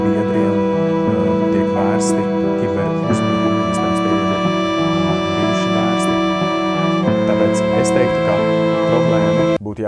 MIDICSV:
0, 0, Header, 1, 5, 480
1, 0, Start_track
1, 0, Tempo, 1011804
1, 1464, Time_signature, 4, 2, 24, 8
1, 1939, Tempo, 996678
1, 4577, End_track
2, 0, Start_track
2, 0, Title_t, "Violin"
2, 0, Program_c, 0, 40
2, 0, Note_on_c, 0, 71, 48
2, 1444, Note_off_c, 0, 71, 0
2, 1468, Note_on_c, 0, 74, 56
2, 3362, Note_off_c, 0, 74, 0
2, 3378, Note_on_c, 0, 72, 76
2, 4577, Note_off_c, 0, 72, 0
2, 4577, End_track
3, 0, Start_track
3, 0, Title_t, "Viola"
3, 0, Program_c, 1, 41
3, 0, Note_on_c, 1, 64, 46
3, 1443, Note_off_c, 1, 64, 0
3, 1467, Note_on_c, 1, 64, 54
3, 3362, Note_off_c, 1, 64, 0
3, 3373, Note_on_c, 1, 64, 71
3, 4577, Note_off_c, 1, 64, 0
3, 4577, End_track
4, 0, Start_track
4, 0, Title_t, "Grand piano"
4, 0, Program_c, 2, 0
4, 0, Control_c, 2, 64, 127
4, 0, Note_on_c, 2, 45, 47
4, 0, Note_on_c, 2, 64, 35
4, 0, Note_on_c, 2, 66, 34
4, 25, Note_off_c, 2, 64, 0
4, 25, Note_on_c, 2, 64, 39
4, 186, Note_on_c, 2, 55, 34
4, 278, Note_off_c, 2, 64, 0
4, 343, Note_on_c, 2, 52, 34
4, 439, Note_off_c, 2, 55, 0
4, 479, Note_off_c, 2, 45, 0
4, 508, Note_on_c, 2, 45, 41
4, 598, Note_off_c, 2, 52, 0
4, 670, Note_on_c, 2, 64, 39
4, 832, Note_off_c, 2, 66, 0
4, 832, Note_on_c, 2, 66, 33
4, 923, Note_off_c, 2, 64, 0
4, 988, Note_off_c, 2, 66, 0
4, 993, Note_on_c, 2, 64, 41
4, 1155, Note_on_c, 2, 55, 40
4, 1244, Note_off_c, 2, 64, 0
4, 1312, Note_on_c, 2, 52, 39
4, 1405, Note_off_c, 2, 55, 0
4, 1448, Note_off_c, 2, 45, 0
4, 1468, Note_off_c, 2, 52, 0
4, 1469, Note_on_c, 2, 45, 55
4, 1472, Control_c, 2, 64, 0
4, 1563, Control_c, 2, 64, 127
4, 1633, Note_on_c, 2, 64, 41
4, 1792, Note_on_c, 2, 66, 38
4, 1882, Note_off_c, 2, 64, 0
4, 1946, Note_off_c, 2, 66, 0
4, 1951, Note_on_c, 2, 64, 47
4, 2113, Note_on_c, 2, 54, 44
4, 2204, Note_off_c, 2, 64, 0
4, 2271, Note_on_c, 2, 52, 45
4, 2364, Note_off_c, 2, 54, 0
4, 2407, Note_off_c, 2, 45, 0
4, 2422, Note_on_c, 2, 54, 49
4, 2522, Note_off_c, 2, 52, 0
4, 2583, Note_on_c, 2, 64, 53
4, 2677, Note_off_c, 2, 54, 0
4, 2742, Note_on_c, 2, 66, 43
4, 2837, Note_off_c, 2, 64, 0
4, 2897, Note_on_c, 2, 64, 52
4, 2901, Note_off_c, 2, 66, 0
4, 3058, Note_on_c, 2, 54, 51
4, 3155, Note_off_c, 2, 64, 0
4, 3218, Note_on_c, 2, 52, 51
4, 3315, Note_off_c, 2, 54, 0
4, 3377, Note_on_c, 2, 45, 71
4, 3378, Note_off_c, 2, 52, 0
4, 3387, Control_c, 2, 64, 0
4, 3473, Control_c, 2, 64, 127
4, 3538, Note_on_c, 2, 64, 49
4, 3693, Note_on_c, 2, 66, 46
4, 3794, Note_off_c, 2, 64, 0
4, 3855, Note_off_c, 2, 66, 0
4, 3856, Note_on_c, 2, 64, 52
4, 4009, Note_on_c, 2, 57, 55
4, 4113, Note_off_c, 2, 64, 0
4, 4174, Note_on_c, 2, 52, 53
4, 4270, Note_off_c, 2, 57, 0
4, 4318, Note_off_c, 2, 45, 0
4, 4331, Note_on_c, 2, 57, 47
4, 4433, Note_off_c, 2, 52, 0
4, 4493, Note_on_c, 2, 64, 58
4, 4577, Note_off_c, 2, 57, 0
4, 4577, Note_off_c, 2, 64, 0
4, 4577, End_track
5, 0, Start_track
5, 0, Title_t, "Cello"
5, 0, Program_c, 3, 42
5, 0, Note_on_c, 3, 55, 44
5, 1444, Note_off_c, 3, 55, 0
5, 1465, Note_on_c, 3, 54, 52
5, 3855, Note_on_c, 3, 52, 66
5, 3862, Note_off_c, 3, 54, 0
5, 4577, Note_off_c, 3, 52, 0
5, 4577, End_track
0, 0, End_of_file